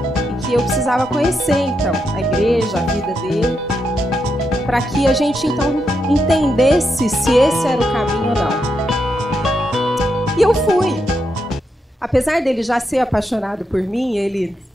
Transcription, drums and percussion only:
0.03 shekere soft
0.16 kick medium
0.16 snare medium
0.16 low agogo medium
0.16 shekere medium
0.42 snare soft
0.42 shekere loud
0.58 snare medium
0.58 shekere soft
0.69 kick medium
0.69 snare medium
0.69 low agogo medium
0.69 shekere medium
0.99 shekere medium
1.12 snare soft
1.24 kick medium
1.24 snare medium
1.24 low agogo medium
1.24 shekere medium
1.51 snare medium
1.51 low agogo medium
1.51 shekere medium
1.66 shekere soft
1.79 kick medium
1.79 shekere medium
1.93 snare medium
1.93 low agogo medium
2.06 shekere medium
2.23 shekere soft
2.33 kick medium
2.33 snare medium
2.33 low agogo medium
2.33 shekere medium
2.61 snare soft
2.61 shekere medium
2.75 snare medium
2.75 shekere soft
2.88 kick medium
2.88 snare medium
2.88 low agogo medium
2.88 shekere medium
3.16 shekere medium
3.31 snare soft
3.42 kick loud
3.42 snare medium
3.42 low agogo medium
3.42 shekere medium
3.70 snare medium
3.70 low agogo medium
3.70 shekere medium
3.85 shekere soft
3.97 kick medium
3.97 snare soft
3.97 shekere medium
4.12 snare medium
4.12 low agogo medium
4.25 shekere loud
4.40 snare soft
4.40 shekere soft
4.52 kick medium
4.52 snare medium
4.52 low agogo medium
4.52 shekere medium
4.80 snare soft
4.80 shekere loud
4.94 snare medium
4.94 shekere soft
5.07 kick medium
5.07 snare medium
5.07 low agogo medium
5.07 shekere medium
5.33 shekere medium
5.49 shekere soft
5.60 kick medium
5.60 snare medium
5.60 low agogo medium
5.60 shekere medium
5.88 snare medium
5.88 low agogo medium
5.88 shekere medium
6.03 shekere soft
6.16 kick medium
6.16 shekere medium
6.30 snare medium
6.30 low agogo medium
6.58 snare soft
6.58 shekere soft
6.70 kick medium
6.70 snare medium
6.70 low agogo medium
6.70 shekere medium
6.98 shekere medium
7.13 snare medium
7.25 kick medium
7.25 snare medium
7.25 low agogo medium
7.25 shekere medium
7.55 shekere medium
7.67 snare soft
7.80 kick medium
7.80 snare medium
7.80 low agogo medium
7.80 shekere medium
8.08 snare medium
8.08 low agogo medium
8.08 shekere medium
8.35 kick medium
8.35 snare soft
8.35 shekere medium
8.49 snare medium
8.49 low agogo medium
8.64 shekere medium
8.79 shekere soft
8.90 kick medium
8.90 snare medium
8.90 low agogo medium
8.90 shekere medium
9.20 shekere medium
9.32 snare medium
9.44 kick medium
9.44 snare medium
9.44 low agogo medium
9.44 shekere medium
9.72 shekere medium
9.99 kick medium
9.99 snare medium
9.99 low agogo medium
9.99 shekere medium
10.27 snare medium
10.27 low agogo medium
10.27 shekere medium
10.54 kick medium
10.54 snare soft
10.54 shekere medium
10.68 snare medium
10.68 low agogo medium
10.81 shekere medium
10.96 shekere soft
11.08 kick medium
11.08 snare medium
11.08 low agogo medium
11.08 shekere medium
11.36 snare soft
11.36 shekere medium
11.50 snare medium

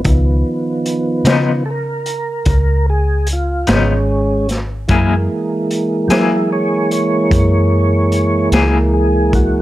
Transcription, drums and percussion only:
0.05 kick medium
0.05 closed hi-hat medium
0.86 closed hi-hat soft
1.25 snare loud
1.25 closed hi-hat medium
2.06 closed hi-hat medium
2.45 kick medium
2.45 closed hi-hat medium
3.27 closed hi-hat medium
3.67 snare medium
3.67 closed hi-hat medium
4.49 snare soft
4.49 closed hi-hat medium
4.89 kick medium
4.89 closed hi-hat medium
5.71 closed hi-hat soft
6.10 snare loud
6.10 closed hi-hat medium
6.91 closed hi-hat medium
7.31 kick medium
7.31 closed hi-hat medium
8.12 closed hi-hat medium
8.52 snare medium
8.52 closed hi-hat medium
9.33 kick medium
9.33 closed hi-hat medium

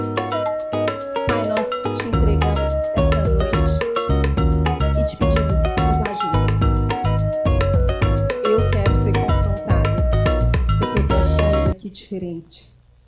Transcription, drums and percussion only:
0.03 shaker medium
0.17 finger snap medium
0.17 cross-stick medium
0.17 shaker medium
0.31 high agogo medium
0.31 shaker loud
0.45 low woodblock medium
0.45 shaker medium
0.59 shaker medium
0.72 shaker soft
0.87 finger snap medium
0.87 cross-stick medium
0.87 high agogo medium
0.87 shaker medium
1.00 shaker medium
1.15 shaker medium
1.29 finger snap medium
1.29 cross-stick loud
1.29 high agogo medium
1.29 shaker medium
1.43 shaker medium
1.57 finger snap medium
1.57 cross-stick loud
1.57 low woodblock medium
1.57 shaker medium
1.72 high agogo medium
1.72 shaker medium
1.85 shaker soft
2.00 finger snap medium
2.00 cross-stick medium
2.00 shaker medium
2.13 kick loud
2.13 high agogo medium
2.13 shaker medium
2.27 shaker medium
2.41 finger snap medium
2.41 cross-stick medium
2.41 shaker medium
2.55 high agogo medium
2.55 shaker medium
2.70 shaker medium
2.84 shaker medium
2.97 kick medium
2.97 shaker soft
3.12 finger snap medium
3.12 cross-stick loud
3.12 high agogo medium
3.12 shaker medium
3.25 kick medium
3.25 shaker medium
3.40 shaker medium
3.53 finger snap medium
3.53 kick medium
3.53 cross-stick medium
3.53 high agogo medium
3.53 shaker medium
3.68 shaker medium
3.81 finger snap medium
3.81 cross-stick loud
3.81 shaker medium
3.96 high agogo medium
3.96 shaker soft
4.09 shaker soft
4.24 finger snap medium
4.24 cross-stick medium
4.24 shaker medium
4.37 kick loud
4.37 high agogo medium
4.37 shaker medium
4.52 shaker medium
4.65 finger snap medium
4.65 cross-stick medium
4.65 shaker medium
4.80 high agogo medium
4.80 shaker medium
4.94 shaker medium
5.08 shaker medium
5.21 kick medium
5.21 shaker soft
5.36 finger snap medium
5.36 cross-stick loud
5.36 high agogo medium
5.36 shaker medium
5.49 kick medium
5.49 shaker medium
5.64 shaker medium
5.77 finger snap medium
5.77 kick medium
5.77 cross-stick medium
5.77 high agogo medium
5.77 shaker medium
5.92 shaker medium
6.05 finger snap medium
6.05 cross-stick medium
6.05 shaker medium
6.20 high agogo medium
6.20 shaker soft
6.34 shaker soft
6.48 finger snap medium
6.48 cross-stick medium
6.48 shaker medium
6.62 kick loud
6.62 high agogo medium
6.62 shaker medium
6.76 shaker medium
6.90 finger snap medium
6.90 cross-stick medium
6.90 shaker medium
7.04 high agogo medium
7.04 shaker medium
7.18 shaker medium
7.32 shaker medium
7.45 kick medium
7.45 shaker soft
7.60 finger snap medium
7.60 cross-stick medium
7.60 high agogo medium
7.60 shaker medium
7.73 kick medium
7.73 shaker medium
7.88 shaker medium
8.02 finger snap medium
8.02 kick medium
8.02 cross-stick medium
8.02 high agogo medium
8.02 shaker medium
8.16 shaker medium
8.30 finger snap medium
8.30 cross-stick medium
8.30 shaker medium
8.44 high agogo medium
8.44 shaker soft
8.58 shaker medium
8.73 finger snap medium
8.73 cross-stick medium
8.73 shaker medium
8.86 finger snap medium
8.86 kick loud
8.86 cross-stick loud
8.86 high agogo medium
8.86 shaker medium
9.00 shaker medium
9.14 finger snap medium
9.14 cross-stick medium
9.14 shaker medium
9.28 kick medium
9.28 high agogo medium
9.28 shaker medium
9.42 shaker medium
9.56 shaker medium
9.69 kick medium
9.69 shaker soft
9.84 finger snap medium
9.84 cross-stick medium
9.84 high agogo medium
9.84 shaker medium
9.98 kick medium
9.98 shaker medium
10.12 shaker medium
10.26 finger snap medium
10.26 kick medium
10.26 cross-stick loud
10.26 high agogo medium
10.26 shaker medium
10.41 shaker medium
10.54 finger snap medium
10.54 kick medium
10.54 cross-stick medium
10.54 shaker medium
10.69 high agogo medium
10.69 shaker soft
10.82 shaker soft
10.97 finger snap medium
10.97 cross-stick medium
10.97 shaker medium
11.10 kick loud
11.10 crash medium
11.10 high agogo medium
11.10 shaker medium
11.24 shaker medium
11.38 finger snap medium
11.38 cross-stick medium
11.38 shaker medium
11.53 high agogo medium
11.53 shaker medium
11.66 kick medium
11.66 shaker medium

